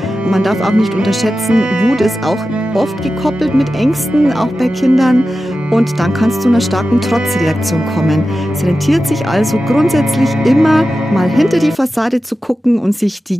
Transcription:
<<
  \new Staff \with { instrumentName = "Cello" } { \clef bass \time 6/8 \key a \mixolydian \tempo 4. = 41 g8 fis16 g16 b16 a16 b8 a8 a16 g16 | fis8 d8 fis16 e16 fis4 d8 | g8 fis16 g16 b8 a8. g16 d8 | cis2~ cis8 e8 | }
  \new Staff \with { instrumentName = "Upright piano" } { \clef bass \time 6/8 \key a \mixolydian a,8 e8 a,8 e8 a,8 e8 | d,8 a,8 d8 fis8 d8 fis8 | g,8 d8 g8 g,8 d8 g8 | a,8 e8 a,8 e8 a,8 e8 | }
  \new Staff \with { instrumentName = "Cello" } { \clef bass \time 6/8 \key a \mixolydian r2. | r2. | g,2. | a,2. | }
>>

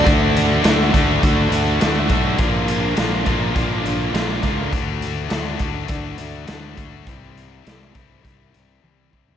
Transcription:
<<
  \new Staff \with { instrumentName = "Distorted electric guitar" } { \time 4/4 \key d \mixolydian \tempo 4 = 102 <d a d' fis'>4 <d a d' fis'>8 <d a d' fis'>8 <d a d' fis'>4 <d a d' fis'>8 <d a d' fis'>8 | <bes, d bes d' f'>4 <bes, d bes d' f'>8 <bes, d bes d' f'>8 <bes, d bes d' f'>4 <bes, d bes d' f'>8 <bes, d bes d' f'>8 | r1 | r1 | }
  \new Staff \with { instrumentName = "Distorted electric guitar" } { \time 4/4 \key d \mixolydian <d a d' fis'>4 <d a d' fis'>8 <d a d' fis'>8 <d a d' fis'>4 <d a d' fis'>8 <d a d' fis'>8 | <bes, d bes d' f'>4 <bes, d bes d' f'>8 <bes, d bes d' f'>8 <bes, d bes d' f'>4 <bes, d bes d' f'>8 <bes, d bes d' f'>8 | <d a d' fis'>4 <d a d' fis'>8 <d a d' fis'>8 <d a d' fis'>4 <d a d' fis'>8 <d a d' fis'>8 | <c e g c' e'>4 <c e g c' e'>8 <c e g c' e'>8 <c e g c' e'>4 <c e g c' e'>8 <c e g c' e'>8 | }
  \new Staff \with { instrumentName = "Fingered electric bass" } { \clef bass \time 4/4 \key d \mixolydian d,4 d,8 d,8 d,8 d,8 d,8 b,,8 | bes,,4 bes,,8 bes,,8 bes,,8 bes,,8 bes,,8 cis,8 | d,4 d,8 d,8 d,8 d,8 d,8 d,8 | c,4 c,8 c,8 c,8 c,8 c,8 c,8 | }
  \new DrumStaff \with { instrumentName = "Drums" } \drummode { \time 4/4 <hh bd>8 hh8 <hh sn>8 <hh bd>8 <hh bd>8 hh8 <hh sn>8 <hh bd>8 | <hh bd>8 hh8 <hh sn>8 <hh bd>8 <hh bd>8 hh8 <hh sn>8 <hh bd>8 | <hh bd>8 hh8 <hh sn>8 <hh bd>8 <hh bd>8 hh8 <hh sn>8 <hh bd>8 | <hh bd>8 hh8 <hh sn>8 <hh bd>8 <hh bd>8 hh8 tommh8 bd16 tomfh16 | }
>>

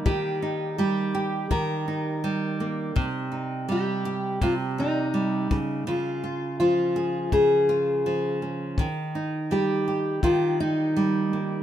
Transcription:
<<
  \new Staff \with { instrumentName = "Steel-string acoustic guitar" } { \time 4/4 \key ees \mixolydian \tempo 4 = 82 g'4 g'4 bes'4. r8 | r4 g'4 f'8 ees'4. | f'4 f'4 aes'4. r8 | r4 g'4 f'8 ees'4. | }
  \new Staff \with { instrumentName = "Nylon-string guitar" } { \clef bass \time 4/4 \key ees \mixolydian <ees g bes ees' g'>8 ees'8 g8 g'8 ees8 ees'8 g8 bes8 | c8 ees'8 g8 g'8 c8 ees'8 g8 des8 | des8 f'8 f8 aes'8 des8 f'8 f8 des'8 | ees8 ees'8 g8 g'8 ees8 ees'8 g8 bes8 | }
  \new DrumStaff \with { instrumentName = "Drums" } \drummode { \time 4/4 bd4 r4 bd4 r4 | bd4 r4 bd4 r8 bd8 | r4 r4 bd4 r4 | bd4 r4 bd4 r4 | }
>>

